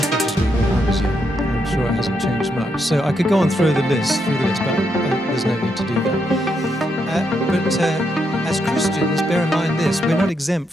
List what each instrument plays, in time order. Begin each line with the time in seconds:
Already playing: string section G3 A#3 D#4 G4
0.03 synth arpeggio sound D4, closed hi-hat
0.11 synth stab D#4 A#4 D#5
0.20 synth arpeggio sound G4, closed hi-hat
0.28 closed hi-hat
0.37 string section D3 G3 A#3 G4, synth arpeggio sound G3, impact
0.54 synth arpeggio sound A#3
0.62 synth stab G4 D5 G5
0.71 synth arpeggio sound G3
0.88 synth arpeggio sound G3, synth stab G4 D5 G5
1.05 synth arpeggio sound G4
1.22 synth arpeggio sound A#3
1.39 synth arpeggio sound D4
1.56 synth arpeggio sound A#3
1.72 synth arpeggio sound G3
1.89 synth arpeggio sound A#3
1.98 synth stab G4 D5 G5
2.06 synth arpeggio sound G3
2.23 synth arpeggio sound G3, synth stab G4 D5 G5
2.40 synth arpeggio sound G4
2.57 synth arpeggio sound A#3
2.74 synth arpeggio sound D4
2.91 synth arpeggio sound A#3
3.08 string section F3 A3 C4 A4, synth arpeggio sound G3
3.25 synth arpeggio sound A3
3.33 synth stab F4 C5 F5
3.42 synth arpeggio sound G3
3.59 synth arpeggio sound G3, synth stab F4 C5 F5
3.76 synth arpeggio sound G4
3.93 synth arpeggio sound A3
4.10 synth arpeggio sound D#4
4.27 synth arpeggio sound A3
4.44 synth arpeggio sound G3
4.61 synth arpeggio sound A3
4.69 synth stab F4 C5 F5
4.78 synth arpeggio sound G3
4.94 synth arpeggio sound G3, synth stab F4 C5 F5
5.11 synth arpeggio sound G4
5.28 synth arpeggio sound D4
5.45 synth arpeggio sound A3
5.62 synth arpeggio sound G3
5.79 string section D#3 G3 G4, synth arpeggio sound G3
5.96 synth arpeggio sound A#3
6.05 synth stab C4 G4 C5
6.13 synth arpeggio sound G3
6.30 synth arpeggio sound G3, synth stab C4 G4 C5
6.47 synth arpeggio sound G4
6.64 synth arpeggio sound A#3
6.81 synth arpeggio sound D#4
6.98 synth arpeggio sound A#3
7.15 synth arpeggio sound G3
7.32 synth arpeggio sound A#3
7.40 synth stab C4 G4 C5
7.49 synth arpeggio sound G3
7.66 synth arpeggio sound G3, synth stab C4 G4 C5
7.83 synth arpeggio sound G4
8.00 synth arpeggio sound A#3
8.17 synth arpeggio sound D#4
8.33 synth arpeggio sound A#3
8.50 synth arpeggio sound G3, string section A#3
8.67 synth arpeggio sound A#3
8.76 synth stab D#4 A#4 D#5
8.84 synth arpeggio sound G3
9.01 synth arpeggio sound G3, synth stab D#4 A#4 D#5
9.18 synth arpeggio sound G4
9.35 synth arpeggio sound A#3
9.52 synth arpeggio sound D#4
9.69 synth arpeggio sound A#3
9.86 synth arpeggio sound G3
10.03 synth arpeggio sound A#3
10.11 synth stab D#4 A#4 D#5
10.20 synth arpeggio sound G3